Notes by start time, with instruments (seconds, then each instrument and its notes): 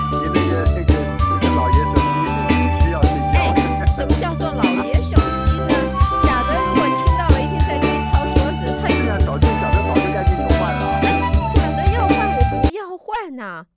Already playing: picked electric bass D2, string section F#5 F#6, flute D6
0.11 reed electric piano D4 F#4 A4 D5 F#5, closed hi-hat, tambourine
0.24 picked electric bass D2, closed hi-hat
0.34 picked electric bass F#2, clean electric guitar A3 D4 F#4 A4, string section E5 E6, snare, closed hi-hat, tambourine
0.49 reed electric piano D4 F#4 A4 D5 F#5, closed hi-hat
0.66 picked electric bass C#2, kick, closed hi-hat, tambourine
0.88 picked electric bass D2, horn section B3 D4 A4, reed electric piano D4 G4 B4 D5 G5, string section D5 D6, kick, snare, closed hi-hat, tambourine
1.19 picked electric bass F#2, flute D6, kick, closed hi-hat, tambourine
1.30 horn section B3 D4 G4, reed electric piano D4 G4 B4 D5 G5
1.41 picked electric bass E2, clean electric guitar B3 D4 G4 B4, flute B5, snare, closed hi-hat, tambourine
1.73 picked electric bass D2, kick, closed hi-hat, tambourine
1.84 reed electric piano D4 G4 B4 D5 G5
1.95 picked electric bass D3, horn section G3 B3 E4, flute B5, kick, snare, closed hi-hat, tambourine
2.26 picked electric bass D2, reed electric piano D4 G4 B4 D5 G5, flute A5, closed hi-hat, tambourine
2.39 closed hi-hat
2.49 picked electric bass E2, clean electric guitar B3 D4 G4 B4, snare, closed hi-hat, tambourine
2.65 reed electric piano D4 G4 B4 D5 G5
2.80 picked electric bass C#2, kick, closed hi-hat, tambourine
3.01 picked electric bass D2, reed electric piano D4 G4 B4 D5 G5, flute G5, kick, snare, closed hi-hat, tambourine
3.33 picked electric bass E2, kick, closed hi-hat, tambourine
3.45 reed electric piano D4 G4 B4 D5 G5
3.56 picked electric bass D2, clean electric guitar B3 D4 G4 B4, snare, closed hi-hat, tambourine
3.87 picked electric bass C2, kick, closed hi-hat, tambourine
3.97 reed electric piano D4 G4 B4 D5 E5
4.09 picked electric bass D2, string section D5 D6, kick, snare, closed hi-hat, tambourine
4.40 reed electric piano D4 G4 B4 D5 G5, closed hi-hat, tambourine
4.52 picked electric bass D2
4.63 clean electric guitar B3 D4 G4 B4, snare, closed hi-hat, tambourine
4.77 reed electric piano D4 G4 B4 D5 G5, muted picked electric bass stroke, closed hi-hat
4.94 picked electric bass E2, kick, closed hi-hat, tambourine
5.15 picked electric bass C2, horn section C4 E4 A4, reed electric piano E4 G4 C5 E5 G5, string section G5 G6, flute E6, kick, snare, closed hi-hat, tambourine
5.47 picked electric bass D2, kick, closed hi-hat, tambourine
5.57 horn section C4 E4 G4, reed electric piano E4 G4 C5 E5 G5
5.69 picked electric bass C2, clean electric guitar C4 E4 G4 C5, snare, closed hi-hat, tambourine
5.94 flute C#6
6.01 picked electric bass B1, flute D6, kick, closed hi-hat, tambourine
6.11 reed electric piano E4 G4 C5 E5 G5
6.23 picked electric bass C2, horn section G3 C4 E4, kick, snare, closed hi-hat, tambourine
6.53 reed electric piano E4 G4 C5 E5 G5, flute C6, closed hi-hat, tambourine
6.65 picked electric bass C2, closed hi-hat
6.75 picked electric bass C3, clean electric guitar C4 E4 G4 C5, snare, closed hi-hat, tambourine
6.90 reed electric piano E4 G4 C5 E5 G5, closed hi-hat
7.07 picked electric bass C#2, flute B5, kick, closed hi-hat, tambourine
7.24 flute B5
7.29 picked electric bass D2, reed electric piano D4 F#4 A4 D5 F#5, string section F#5 F#6, flute A5, kick, snare, closed hi-hat, tambourine
7.60 picked electric bass E2, kick, closed hi-hat, tambourine
7.71 reed electric piano D4 F#4 A4 D5 F#5
7.82 picked electric bass D2, clean electric guitar D4 F#4 A4 D5, snare, closed hi-hat, tambourine
8.13 picked electric bass C2, kick, closed hi-hat, tambourine
8.24 reed electric piano D4 F#4 A4 D5 F#5, snare
8.35 picked electric bass D2, kick, snare, closed hi-hat, tambourine
8.65 reed electric piano D4 F#4 A4 D5 F#5, closed hi-hat, tambourine
8.78 picked electric bass D2, closed hi-hat
8.88 picked electric bass E2, clean electric guitar D4 F#4 A4 D5, reed electric piano A5, snare, closed hi-hat, tambourine
9.04 reed electric piano D4 F#4 A4 D5 F#5, closed hi-hat
9.20 picked electric bass D2, kick, closed hi-hat, tambourine
9.42 picked electric bass D2, horn section B3 D4 A4, reed electric piano D4 G4 B4 D5 G5, string section E5 E6, flute A5, kick, snare, closed hi-hat, tambourine
9.73 picked electric bass E2, kick, closed hi-hat, tambourine
9.84 horn section B3 D4 G4, reed electric piano D4 G4 B4 D5 G5
9.95 picked electric bass D2, clean electric guitar D4 G4 B4 D5, flute G5, snare, closed hi-hat, tambourine
10.27 picked electric bass C2, kick, closed hi-hat, tambourine
10.38 reed electric piano D4 G4 B4 D5 E5
10.49 picked electric bass D2, horn section G3 B3 E4, flute E5, kick, snare, closed hi-hat, tambourine
10.68 flute F#5
10.79 reed electric piano D4 G4 B4 D5 G5, closed hi-hat, tambourine
10.85 flute G5
10.91 picked electric bass D2, closed hi-hat
11.02 picked electric bass E2, clean electric guitar D4 G4 B4 D5, flute G5, snare, closed hi-hat, tambourine
11.17 reed electric piano D4 G4 B4 D5 G5, closed hi-hat
11.21 flute B5
11.34 picked electric bass C#2, kick, closed hi-hat, tambourine
11.39 flute A5
11.55 picked electric bass D2, reed electric piano D4 G4 B4 D5 G5, flute G5, kick, snare, closed hi-hat, tambourine
11.86 picked electric bass E2, kick, closed hi-hat, tambourine
11.97 reed electric piano D4 G4 B4 D5 G5
12.09 picked electric bass D2, clean electric guitar D4 G4 B4 D5, snare, closed hi-hat, tambourine
12.40 picked electric bass A1, kick, closed hi-hat, tambourine
12.51 reed electric piano D4 G4 B4 D5 G5
12.63 picked electric bass B1, kick, snare, closed hi-hat, tambourine